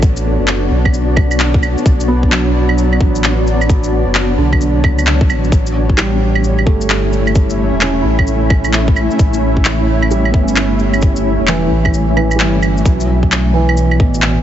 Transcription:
Already playing: sub bass A1, felt piano A3 B3, ambient pad B3 D4 F#4 C#5 D5
0.02 kick, shaker
0.17 shaker
0.39 sub bass F#1
0.48 clap, shaker
0.71 sub bass B1
0.85 kick, claves
0.94 shaker
1.16 kick, claves
1.31 claves, shaker
1.40 clap, shaker
1.54 kick
1.63 claves, shaker
1.78 shaker
1.85 sub bass B1, kick, shaker
2.00 shaker
2.08 felt piano B3
2.23 kick
2.28 felt piano F#3 D4, clap, shaker
2.69 claves
2.78 shaker
2.93 claves
3.01 sub bass A1, kick
3.15 shaker
3.24 clap, shaker
3.47 shaker
3.61 claves, shaker
3.70 kick, shaker
3.84 shaker
4.06 sub bass F#1
4.15 clap, shaker
4.38 sub bass B1, felt piano D3
4.53 kick, claves
4.61 shaker
4.84 sub bass C#2, kick, claves
4.99 claves, shaker
5.07 clap, shaker
5.21 kick
5.29 sub bass A1, claves, shaker
5.44 shaker
5.52 sub bass A1, ambient pad A3 C#4 E4 E5, kick, shaker
5.66 shaker
5.90 kick
5.97 felt piano G3, clap, shaker
6.35 claves
6.44 shaker
6.59 claves
6.66 sub bass G1, felt piano A3, kick
6.81 shaker
6.90 clap, shaker
7.13 shaker
7.27 claves, shaker
7.35 kick, shaker
7.50 shaker
7.72 sub bass E1
7.81 felt piano C#4, clap, shaker
8.02 sub bass A1, felt piano E4
8.19 kick, claves
8.27 shaker
8.50 kick, claves
8.64 claves, shaker
8.73 clap, shaker
8.88 kick
8.96 claves, shaker
9.11 shaker
9.19 sub bass A1, kick, shaker
9.34 shaker
9.57 kick
9.65 clap, shaker
10.02 claves
10.11 felt piano G3, shaker
10.25 claves
10.30 sub bass G1, felt piano B3, kick
10.43 felt piano C#4
10.48 shaker
10.56 clap, shaker
10.79 shaker
10.94 claves, shaker
11.02 kick, shaker
11.16 shaker
11.40 sub bass E1
11.47 felt piano E3, clap, shaker
11.71 sub bass A1
11.85 kick, claves
11.94 shaker
12.17 felt piano E3, claves
12.31 claves, shaker
12.36 sub bass G1, felt piano G3, clap, shaker
12.63 claves, shaker
12.77 shaker
12.85 sub bass B1, felt piano F#3, ambient pad B3 F#4 C#5 D5, kick, shaker
13.00 shaker
13.23 kick
13.32 clap, shaker
13.54 felt piano E3
13.69 claves
13.77 shaker
13.91 claves
14.00 sub bass A1, felt piano B2, kick
14.14 shaker
14.22 clap, shaker

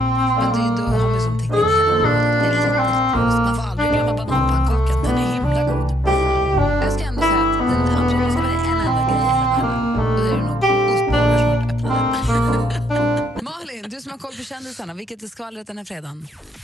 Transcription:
Already playing: upright bass A#1, tenor saxophone C4
0.36 grand piano A#3 D#4 A4 D5 F5
0.53 tenor saxophone A#3
0.86 upright bass A#1
0.92 tenor saxophone A3
1.49 grand piano A3 D4 G4 C5 D#5
1.53 tenor saxophone A4
1.62 upright bass F2
1.87 grand piano D#3 F3 A#3 A4 C5
2.00 upright bass A#1
2.05 tenor saxophone D4
2.37 grand piano G#3 C#4 F#4 B4 D#5
2.63 grand piano G3 C4 F4 A#4 D5
2.79 tenor saxophone C4
3.14 upright bass A#1, grand piano F3 A#3 D#4 A4 C5, tenor saxophone A#3
3.78 tenor saxophone D4
3.90 upright bass A#1, grand piano A3 D4 G4 C5 D#5
4.27 upright bass C2, grand piano E3 A3 D4 G4 B4, tenor saxophone C4
4.69 tenor saxophone A3
5.03 upright bass B1, grand piano E3 A3 D4 G4 D5
5.07 tenor saxophone B3
5.41 upright bass C2
5.45 tenor saxophone D4
5.67 grand piano E3 A3 D4 G4 B4
6.04 grand piano B2 G3 E4 A4 C5, tenor saxophone G4
6.41 upright bass C#2
6.54 upright bass G1
6.59 tenor saxophone D4
6.79 grand piano D3 G3 C4 F#4 A4
7.16 grand piano E3 A3 D4 G4 B4
7.22 tenor saxophone E4
7.60 tenor saxophone B3
7.67 upright bass E1, grand piano F3 A#3 D#4 G#4 C5
7.93 grand piano E3 A3 D4 G4 B4
8.36 tenor saxophone E4
8.81 upright bass A#1
8.87 tenor saxophone C4
9.06 grand piano D3 G3 C4 F4 A4
9.57 grand piano C3 F3 A#3 D#4 G4
9.63 tenor saxophone A#3
9.83 muted upright bass stroke
9.93 upright bass A#1, grand piano D#3 A3 D4 G4 A#4
9.99 tenor saxophone A3
10.31 grand piano D3 G3 C4 F4 C5
10.62 tenor saxophone G4
10.68 grand piano D3 G3 C4 F4 A4
11.06 upright bass A#1, grand piano D#3 A3 D4 G4 A#4
11.13 tenor saxophone D4
11.83 grand piano D#3 A3 D4 G4 A#4
11.89 tenor saxophone C4
12.09 muted upright bass stroke
12.22 upright bass A#1
12.28 tenor saxophone A#3
12.47 grand piano D3 G3 C4 F4 A4
12.90 tenor saxophone D4
12.97 grand piano D3 G3 C4 F4 C5
13.23 muted upright bass stroke
13.35 upright bass C2, grand piano F#3 E4 A4 B4 C5

